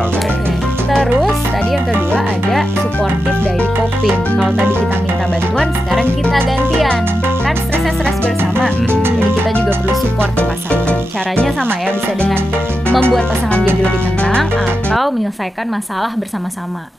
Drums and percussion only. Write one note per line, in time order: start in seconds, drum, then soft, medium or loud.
0.12 high conga medium
0.12 high timbale medium
0.12 short guiro medium
0.12 maracas medium
0.28 high conga soft
0.28 high timbale medium
0.28 short guiro medium
0.28 maracas soft
0.45 high conga soft
0.45 low conga medium
0.45 low timbale medium
0.45 long guiro medium
0.45 maracas medium
0.62 high conga loud
0.62 maracas soft
0.78 high conga medium
0.78 low timbale medium
0.78 short guiro medium
0.78 maracas medium
0.95 low conga medium
0.95 low timbale medium
0.95 short guiro medium
0.95 maracas soft
1.12 high conga soft
1.12 high timbale medium
1.12 long guiro medium
1.29 high conga soft
1.29 high timbale medium
1.45 high conga medium
1.45 high timbale medium
1.45 short guiro medium
1.61 high conga soft
1.61 short guiro medium
1.78 high conga soft
1.78 high timbale medium
1.78 long guiro medium
1.94 high conga soft
1.94 high timbale medium
2.10 high conga medium
2.10 low timbale medium
2.10 short guiro medium
2.26 high conga medium
2.26 high timbale medium
2.26 short guiro medium
2.43 high conga soft
2.43 high timbale medium
2.43 long guiro medium
2.60 high conga soft
2.76 high conga loud
2.76 high timbale medium
2.76 short guiro medium
2.92 high conga soft
2.92 short guiro medium
3.08 high conga soft
3.08 low conga medium
3.08 high timbale medium
3.08 long guiro medium
3.26 high conga soft
3.26 low conga medium
3.26 high timbale medium
3.42 high conga medium
3.42 short guiro medium
3.59 high conga medium
3.59 short guiro medium
3.75 high conga soft
3.75 high timbale medium
3.75 long guiro medium
3.92 high conga soft
3.92 high timbale medium
4.09 high conga medium
4.09 high timbale medium
4.09 short guiro medium
4.25 high conga soft
4.25 short guiro medium
4.42 high conga soft
4.42 high timbale medium
4.42 long guiro medium
4.59 high conga soft
4.59 high timbale medium
4.74 high conga medium
4.74 low timbale medium
4.74 short guiro medium
4.91 high conga medium
4.91 high timbale medium
4.91 short guiro medium
5.08 high conga soft
5.08 high timbale medium
5.08 long guiro medium
5.25 high conga soft
5.41 high conga loud
5.41 high timbale medium
5.41 short guiro medium
5.57 high conga soft
5.57 short guiro medium
5.74 high conga medium
5.74 high timbale medium
5.74 long guiro medium
5.91 high conga medium
5.91 high timbale medium
6.07 low conga medium
6.07 short guiro medium
6.24 low conga loud
6.24 short guiro medium
6.40 high conga soft
6.40 high timbale medium
6.40 long guiro medium
6.40 maracas medium
6.57 high conga soft
6.57 high timbale medium
6.57 maracas soft
6.73 high conga loud
6.73 high timbale medium
6.73 short guiro medium
6.73 maracas soft
6.90 high conga soft
6.90 short guiro medium
6.90 maracas medium
7.06 high conga soft
7.06 high timbale medium
7.06 long guiro medium
7.06 maracas medium
7.24 high conga soft
7.24 high timbale medium
7.24 maracas soft
7.39 high conga medium
7.39 short guiro medium
7.39 maracas soft
7.56 high conga medium
7.56 high timbale medium
7.56 short guiro medium
7.56 maracas medium
7.72 high conga soft
7.72 high timbale medium
7.72 long guiro medium
7.72 maracas medium
7.89 high conga soft
7.89 maracas soft
8.05 high conga loud
8.05 high timbale medium
8.05 short guiro medium
8.05 maracas soft
8.22 high conga soft
8.22 short guiro medium
8.22 maracas medium
8.38 high conga soft
8.38 low conga medium
8.38 high timbale medium
8.38 long guiro medium
8.38 maracas medium
8.55 high conga soft
8.55 high timbale medium
8.55 maracas soft
8.71 high conga medium
8.71 short guiro medium
8.71 maracas soft
8.88 high conga medium
8.88 short guiro medium
8.88 maracas medium
9.04 high conga soft
9.04 high timbale medium
9.04 long guiro medium
9.04 maracas medium
9.21 high conga soft
9.21 high timbale medium
9.21 maracas soft
9.37 high conga medium
9.37 high timbale medium
9.37 short guiro medium
9.37 maracas soft
9.54 high conga soft
9.54 short guiro medium
9.54 maracas medium
9.70 high conga soft
9.70 high timbale medium
9.70 long guiro medium
9.70 maracas medium
9.87 high conga soft
9.87 high timbale medium
9.87 maracas soft
10.04 high conga medium
10.04 short guiro medium
10.04 maracas soft
10.19 high conga medium
10.19 high timbale medium
10.19 short guiro medium
10.19 maracas medium
10.37 low conga loud
10.37 high timbale loud
10.37 long guiro medium
10.37 maracas medium
10.69 low conga loud
10.69 high timbale loud
10.69 long guiro loud
10.69 maracas medium
10.87 low conga loud
10.87 high timbale loud
10.87 long guiro loud
10.87 maracas loud
11.36 low conga loud
11.36 high timbale loud
11.36 long guiro loud
11.36 maracas medium
11.69 high conga soft
11.69 high timbale medium
11.69 long guiro medium
11.69 maracas medium
11.86 high conga soft
11.86 high timbale medium
11.86 maracas soft
12.03 high conga medium
12.03 high timbale medium
12.03 short guiro medium
12.03 maracas soft
12.19 high conga soft
12.19 short guiro medium
12.19 maracas medium
12.36 high conga soft
12.36 high timbale medium
12.36 long guiro medium
12.36 maracas medium
12.53 high conga soft
12.53 high timbale medium
12.53 maracas soft
12.69 high conga medium
12.69 short guiro medium
12.69 maracas soft
12.86 high conga medium
12.86 high timbale medium
12.86 short guiro medium
12.86 maracas medium
13.02 high timbale medium
13.02 long guiro medium
13.02 maracas medium
13.19 high conga soft
13.19 maracas soft
13.35 high conga medium
13.35 high timbale medium
13.35 short guiro medium
13.35 maracas soft
13.51 high conga soft
13.51 short guiro medium
13.51 maracas medium
13.68 high conga soft
13.68 low conga medium
13.68 high timbale medium
13.68 long guiro medium
13.68 maracas medium
13.85 high conga soft
13.85 low conga medium
13.85 high timbale medium
13.85 maracas soft
14.01 high conga medium
14.01 short guiro medium
14.01 maracas soft
14.18 high conga medium
14.18 short guiro medium
14.18 maracas medium
14.34 high conga soft
14.34 high timbale medium
14.34 long guiro medium
14.34 maracas medium
14.50 high conga soft
14.50 high timbale medium
14.50 maracas soft
14.67 high conga medium
14.67 high timbale medium
14.67 short guiro medium
14.67 maracas soft
14.84 high conga soft
14.84 short guiro medium
14.84 maracas medium